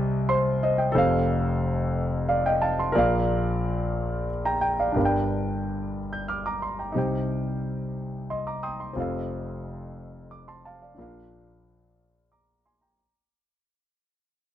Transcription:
Already playing: C2 C3 G4 C5 D#5
0.29 C5 C6
0.63 C5 D#5
0.78 D#5 G5
0.92 F1 F2 A4 C5
0.98 F5
2.29 D5 F5
2.46 D#5 G5
2.62 F5 A5
2.79 A5 C6
2.92 A#1 A#2 A#4 D5
2.98 F5
4.45 G5 A#5
4.61 G5
4.80 D5 F5
4.92 G1 G2 D4 G4
4.96 A#4 F5
5.05 G5
6.13 G6
6.28 D6 F6
6.46 A#5 D6
6.62 C6
6.79 G5 A#5
6.92 C2 C3 D#4 G4 C5
6.98 G5
8.30 D#5 C6
8.47 A#5 D6
8.63 G5 C6 D#6
8.80 C6
8.93 F1 F2 C4 F4 A4
9.00 F5
10.31 D6
10.48 A5 C6
10.65 F5 A5
10.82 D5 F5
10.95 A#1 A#2 C#4 F4
10.99 D4 A#4 F5
12.32 A#5 D6
12.66 G#5 C6
12.81 G5 A#5

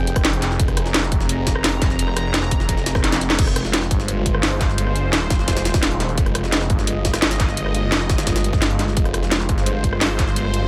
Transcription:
Already playing: F1 C4 G#4 G5
0.07 closed hi-hat
0.16 kick, cross-stick, closed hi-hat
0.25 snare, closed hi-hat
0.33 closed hi-hat
0.42 snare, closed hi-hat
0.51 snare
0.59 F1 A#5, kick, closed hi-hat
0.68 cross-stick, closed hi-hat
0.77 cross-stick, closed hi-hat
0.86 snare
0.94 snare, closed hi-hat
1.03 cross-stick, snare
1.12 kick, closed hi-hat
1.20 snare
1.29 closed hi-hat
1.47 kick, snare, closed hi-hat
1.55 cross-stick
1.64 snare, closed hi-hat, open hi-hat
1.82 kick, snare, closed hi-hat
1.90 snare
1.99 F1, closed hi-hat
2.08 cross-stick
2.17 cross-stick, closed hi-hat
2.34 snare, closed hi-hat
2.43 cross-stick, snare
2.51 kick, closed hi-hat
2.60 snare
2.69 kick, closed hi-hat
2.77 snare
2.86 F1, snare, closed hi-hat
2.95 kick, cross-stick, snare
3.04 snare, closed hi-hat
3.12 snare, closed hi-hat
3.21 snare, closed hi-hat
3.30 snare, closed hi-hat
3.39 F1 G#3 F4 C5, kick, closed hi-hat, crash
3.47 cross-stick, closed hi-hat
3.56 cross-stick, closed hi-hat
3.65 snare
3.73 snare, closed hi-hat
3.82 cross-stick, snare
3.91 G1, kick, closed hi-hat
4.00 snare
4.08 closed hi-hat
4.26 kick, closed hi-hat
4.35 cross-stick
4.43 G1, snare, closed hi-hat, open hi-hat
4.61 kick, snare, closed hi-hat
4.70 snare
4.78 closed hi-hat
4.87 cross-stick
4.96 closed hi-hat
5.13 snare, closed hi-hat
5.22 cross-stick, snare
5.30 F1, kick, snare, closed hi-hat
5.39 snare
5.48 kick, snare, closed hi-hat
5.57 snare, closed hi-hat
5.65 snare, closed hi-hat
5.74 kick, snare, closed hi-hat
5.83 D#1, snare, closed hi-hat
5.92 closed hi-hat
6.00 snare, closed hi-hat
6.09 snare
6.18 F1 D#5, kick, closed hi-hat
6.26 cross-stick, closed hi-hat
6.35 cross-stick, closed hi-hat
6.44 snare
6.52 snare, closed hi-hat
6.61 cross-stick, snare
6.70 G1, kick, closed hi-hat
6.79 snare
6.87 closed hi-hat
7.05 kick, snare, closed hi-hat
7.13 cross-stick, snare, closed hi-hat
7.22 G1, snare, closed hi-hat
7.31 snare, closed hi-hat
7.40 kick, snare, closed hi-hat
7.49 snare
7.57 closed hi-hat
7.66 cross-stick
7.75 closed hi-hat
7.83 F#1
7.92 snare, closed hi-hat
8.01 cross-stick, snare
8.09 G1, kick, snare, closed hi-hat
8.18 snare, closed hi-hat
8.27 kick, snare, closed hi-hat
8.36 snare, closed hi-hat
8.44 closed hi-hat
8.53 kick, snare
8.62 snare, closed hi-hat
8.71 closed hi-hat
8.79 snare, closed hi-hat
8.88 snare
8.97 F1 C5, kick, closed hi-hat
9.05 cross-stick, closed hi-hat
9.14 cross-stick, closed hi-hat
9.23 snare
9.31 snare, closed hi-hat
9.40 cross-stick, snare
9.49 G1, kick, closed hi-hat
9.58 snare
9.66 closed hi-hat
9.84 kick, closed hi-hat
9.93 cross-stick
10.01 G1, snare, closed hi-hat, open hi-hat
10.19 kick, snare, closed hi-hat
10.28 snare
10.36 closed hi-hat
10.45 cross-stick
10.54 closed hi-hat
10.62 F#1

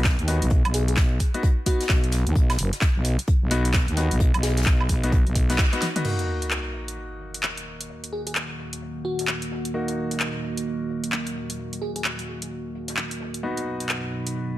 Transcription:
Already playing: B1
0.04 kick, snare, clap, closed hi-hat
0.19 D#2, closed hi-hat
0.27 B3 D#4 F#4, closed hi-hat, open hi-hat
0.42 B1, closed hi-hat
0.50 kick, closed hi-hat
0.65 B1, closed hi-hat, high woodblock
0.74 G#4, closed hi-hat, open hi-hat
0.88 G#4, closed hi-hat
0.97 B1, kick, snare, clap, closed hi-hat
1.20 kick, closed hi-hat, open hi-hat
1.34 B3 D#4 F#4, closed hi-hat
1.43 kick, closed hi-hat
1.66 B3 D#4 F#4, kick, closed hi-hat, open hi-hat
1.81 snare, closed hi-hat
1.89 B1, kick, snare, clap, closed hi-hat
2.04 closed hi-hat
2.12 snare, closed hi-hat, open hi-hat
2.27 D#2, closed hi-hat
2.35 B1, kick, closed hi-hat
2.50 snare, closed hi-hat, high woodblock
2.58 F#1, closed hi-hat, open hi-hat
2.72 snare, closed hi-hat
2.81 kick, snare, clap, closed hi-hat
2.96 B1
3.04 closed hi-hat, open hi-hat
3.19 closed hi-hat
3.27 kick, closed hi-hat
3.42 B1
3.51 B3 D#4 F#4, closed hi-hat, open hi-hat
3.65 closed hi-hat
3.73 kick, snare, clap, closed hi-hat
3.88 D#2, closed hi-hat
3.97 B3 D#4 F#4, closed hi-hat, open hi-hat
4.11 B1, closed hi-hat
4.20 kick, closed hi-hat
4.34 B1, closed hi-hat, high woodblock
4.43 G#4, snare, closed hi-hat, open hi-hat
4.57 G#4, snare, closed hi-hat
4.62 snare, closed hi-hat
4.66 B1, kick, snare, clap, closed hi-hat
4.80 high woodblock
4.89 B1, kick, closed hi-hat, open hi-hat
5.03 B3 D#4 F#4, closed hi-hat
5.12 kick, closed hi-hat
5.27 B1, closed hi-hat
5.35 kick, closed hi-hat, open hi-hat
5.50 B3 D#4 F#4, snare, closed hi-hat
5.58 kick, snare, clap, closed hi-hat
5.73 B3 D#4 F#4, closed hi-hat
5.81 snare, closed hi-hat, open hi-hat
5.96 B3 D#4 F#4, closed hi-hat, mid tom
6.04 D#3 A#3 D#4 F#4, closed hi-hat, crash, sub drop
6.19 snare, closed hi-hat
6.28 closed hi-hat
6.41 snare, closed hi-hat
6.51 clap, closed hi-hat
6.73 closed hi-hat
6.88 closed hi-hat
6.97 closed hi-hat
7.21 closed hi-hat
7.34 closed hi-hat
7.43 clap, closed hi-hat
7.58 closed hi-hat
7.66 closed hi-hat
7.80 closed hi-hat
7.89 closed hi-hat
8.04 closed hi-hat
8.12 G#4, closed hi-hat
8.27 G#4, closed hi-hat
8.35 clap, closed hi-hat
8.59 closed hi-hat
8.73 closed hi-hat
8.82 closed hi-hat
9.05 F#4, closed hi-hat
9.19 snare, closed hi-hat
9.27 clap
9.42 closed hi-hat
9.51 snare, closed hi-hat
9.65 closed hi-hat
9.74 A#3 D#4 F#4, closed hi-hat
9.88 snare, closed hi-hat
9.97 closed hi-hat
10.11 snare, closed hi-hat
10.20 clap, closed hi-hat
10.44 closed hi-hat
10.57 closed hi-hat
10.67 closed hi-hat
10.90 closed hi-hat
11.04 closed hi-hat
11.12 clap
11.27 closed hi-hat
11.35 closed hi-hat
11.49 closed hi-hat
11.59 closed hi-hat
11.73 closed hi-hat
11.82 G#4, closed hi-hat
11.96 G#4, closed hi-hat
12.04 clap
12.19 closed hi-hat
12.27 closed hi-hat
12.42 closed hi-hat
12.51 closed hi-hat
12.75 closed hi-hat
12.88 snare, closed hi-hat
12.97 clap, closed hi-hat
13.11 closed hi-hat
13.20 snare, closed hi-hat
13.34 closed hi-hat
13.43 B2 F#3 B3 D#4 F#4, closed hi-hat
13.57 snare, closed hi-hat
13.66 closed hi-hat
13.80 snare, closed hi-hat
13.89 clap, closed hi-hat
14.12 closed hi-hat
14.27 closed hi-hat
14.35 closed hi-hat

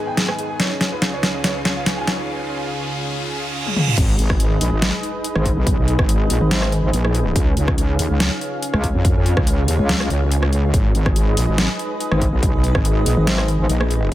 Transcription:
Already playing: G#2 D#3 B3 D#4 G#4 B4 G#5, riser
0.07 G5
0.17 G#4, snare, closed hi-hat
0.28 G#5, cross-stick
0.39 G#4, closed hi-hat
0.50 G#4
0.60 C#2 C#3 F4 C#5, snare, closed hi-hat
0.71 C#4 C#5
0.81 C#4, snare, closed hi-hat
0.92 B4
1.02 C#4, snare, closed hi-hat
1.13 C#5
1.23 C#4, snare, closed hi-hat
1.34 C#4
1.44 C#5, snare, closed hi-hat
1.55 C#4
1.65 C#4, snare, closed hi-hat
1.76 F5
1.86 C#4, snare, closed hi-hat
1.98 G#5
2.07 C#4, snare, closed hi-hat
2.19 C#4
3.13 reverse cymbal
3.66 high tom
3.76 mid tom
3.88 mid tom
3.98 G#1 G#3 D#4 G#4 B4 D#5, kick, closed hi-hat, crash, impact
4.19 G#1 B4, closed hi-hat
4.30 kick, cross-stick
4.40 closed hi-hat
4.61 A#1, open hi-hat
4.72 G#1
4.82 snare, closed hi-hat
5.03 closed hi-hat
5.24 closed hi-hat
5.36 G#1, cross-stick
5.46 kick, closed hi-hat
5.57 B1
5.67 kick, closed hi-hat
5.78 B1
5.88 closed hi-hat
5.99 G#1, kick, cross-stick
6.09 closed hi-hat
6.30 A#1, open hi-hat
6.41 G#1
6.51 snare, closed hi-hat
6.62 cross-stick
6.72 closed hi-hat
6.83 G#1
6.93 A#1, closed hi-hat
7.05 cross-stick
7.15 closed hi-hat
7.36 C#2 C#3 C#4 F4 F5, kick, closed hi-hat
7.57 C#2 C#5, closed hi-hat
7.68 kick, cross-stick
7.78 closed hi-hat
7.99 D#2, open hi-hat
8.10 C#2
8.20 snare, closed hi-hat
8.41 closed hi-hat
8.62 closed hi-hat
8.74 C#2, cross-stick
8.84 kick, closed hi-hat
8.95 F2
9.05 kick, closed hi-hat
9.16 F2
9.26 closed hi-hat
9.37 C#2, kick, cross-stick
9.47 closed hi-hat
9.68 D#2, open hi-hat
9.79 C#2
9.89 snare, closed hi-hat
10.00 cross-stick
10.10 C#2, closed hi-hat
10.31 closed hi-hat
10.43 cross-stick
10.53 closed hi-hat
10.74 G#1 G#3 D#4 G#4 B4 D#5, kick, closed hi-hat
10.95 G#1 B4, closed hi-hat
11.06 kick, cross-stick
11.16 closed hi-hat
11.37 A#1, open hi-hat
11.48 G#1
11.58 snare, closed hi-hat
11.79 closed hi-hat
12.00 closed hi-hat
12.12 G#1, cross-stick
12.22 kick, closed hi-hat
12.33 B1
12.43 kick, closed hi-hat
12.54 B1
12.64 closed hi-hat
12.75 G#1, kick, cross-stick
12.85 closed hi-hat
13.06 A#1, open hi-hat
13.17 G#1
13.27 snare, closed hi-hat
13.38 cross-stick
13.48 closed hi-hat
13.59 G#1
13.69 A#1, closed hi-hat
13.81 cross-stick
13.91 closed hi-hat

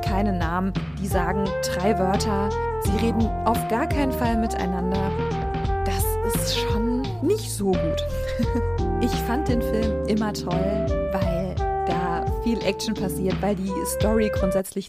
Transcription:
Already playing: F4
0.05 G1, kick, closed hi-hat, shaker
0.27 shaker
0.40 kick, closed hi-hat, shaker
0.63 shaker
0.75 D2, snare, closed hi-hat, shaker
0.97 high conga, shaker
1.10 G4, kick, low conga, shaker
1.31 A4, shaker
1.45 D2 C5, closed hi-hat, low conga, shaker
1.65 high conga, shaker
1.80 F4, closed hi-hat, high conga, shaker
2.00 G4, high conga, shaker
2.14 E1, snare, closed hi-hat, shaker
2.18 A4
2.35 shaker
2.50 A#4, low conga, shaker
2.71 A4, shaker
2.84 F1 F3 A#3 D#4 G4, kick, closed hi-hat, shaker
3.07 shaker
3.20 F4, kick, closed hi-hat, high conga, shaker
3.43 shaker
3.54 D#2, snare, closed hi-hat, shaker
3.77 high conga, shaker
3.89 F3 A#3 D#4 G4, kick, low conga, shaker
4.11 shaker
4.24 C2 F4, kick, closed hi-hat, low conga, shaker
4.44 G4, high conga, shaker
4.59 closed hi-hat, high conga, shaker
4.79 A4, high conga, shaker
4.94 E1, snare, closed hi-hat, shaker
5.07 snare
5.14 A#4, shaker
5.19 snare
5.31 G4, snare, low conga, shaker
5.42 floor tom
5.50 snare, shaker
5.64 F1 G4, kick, closed hi-hat, shaker
5.86 shaker
5.99 A4, kick, closed hi-hat, shaker
6.22 A#4, shaker
6.34 G1 C5, snare, closed hi-hat, shaker
6.55 A#4, high conga, shaker
6.68 kick, low conga, shaker
6.70 shaker
6.90 shaker
7.04 A1, closed hi-hat, low conga, shaker
7.24 high conga, shaker
7.38 closed hi-hat, high conga, shaker
7.59 muted upright bass stroke, high conga, shaker
7.73 E1 D5, snare, closed hi-hat, shaker
7.94 shaker
8.09 C5, low conga, shaker
8.30 shaker
8.43 F1 A#4, kick, closed hi-hat, shaker
8.66 shaker
8.78 F3 A#3 D#4 F4 G4, kick, closed hi-hat, shaker
9.01 shaker
9.12 C2, snare, closed hi-hat, shaker
9.35 high conga, shaker
9.47 E3 C4 D4 G4 C5, kick, low conga, shaker
9.69 shaker
9.82 D2, closed hi-hat, low conga, shaker
10.03 high conga, shaker
10.17 closed hi-hat, high conga, shaker
10.19 shaker
10.38 high conga, shaker
10.48 D#5, closed hi-hat
10.52 C#2 E3 C4 D4 G4 E5, snare, shaker
10.72 snare, shaker
10.87 D5, kick, low conga, shaker
11.09 shaker
11.22 D2 E5, kick, closed hi-hat, shaker
11.44 shaker
11.57 G4, kick, closed hi-hat, shaker
11.80 shaker
11.90 B1, snare, closed hi-hat, shaker
12.15 high conga, shaker
12.26 A4, kick, low conga, shaker
12.49 shaker
12.61 C2, closed hi-hat, low conga, shaker
12.83 high conga, shaker
12.96 D2 E3 C4 D4 A4, closed hi-hat, high conga, shaker
12.99 shaker
13.17 high conga, shaker
13.30 C#2, snare, closed hi-hat, shaker
13.52 shaker
13.66 B4, low conga, shaker
13.87 C5, shaker
14.00 D2, kick, closed hi-hat, shaker
14.23 shaker
14.36 kick, closed hi-hat, high conga, shaker
14.40 D5

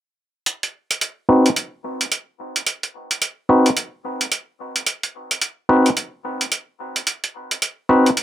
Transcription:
0.46 closed hi-hat
0.63 closed hi-hat
0.91 closed hi-hat
1.01 closed hi-hat
1.29 C4 D#4 F#4 B4
1.46 closed hi-hat
1.56 closed hi-hat
2.01 closed hi-hat
2.12 closed hi-hat
2.56 closed hi-hat
2.67 closed hi-hat
2.83 closed hi-hat
3.11 closed hi-hat
3.22 closed hi-hat
3.49 C4 D#4 F#4 B4
3.66 closed hi-hat
3.77 closed hi-hat
4.21 closed hi-hat
4.32 closed hi-hat
4.76 closed hi-hat
4.86 closed hi-hat
5.03 closed hi-hat
5.31 closed hi-hat
5.41 closed hi-hat
5.69 C4 D#4 F#4 B4
5.86 closed hi-hat
5.97 closed hi-hat
6.41 closed hi-hat
6.52 closed hi-hat
6.96 closed hi-hat
7.07 closed hi-hat
7.24 closed hi-hat
7.51 closed hi-hat
7.62 closed hi-hat
7.89 C4 D#4 F#4 B4
8.06 closed hi-hat
8.17 closed hi-hat

